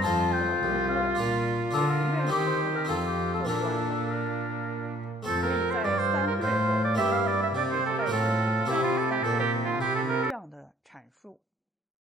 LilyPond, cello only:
\new Staff \with { instrumentName = "Cello" } { \clef bass \time 3/4 \key bes \major \tempo 4 = 106 f,4 c,4 bes,4 | d4 ees4 f,4 | bes,2~ bes,8 r8 | \key f \major f,4 g,4 a,4 |
g,4 c4 a,4 | c4 bes,4 c4 | }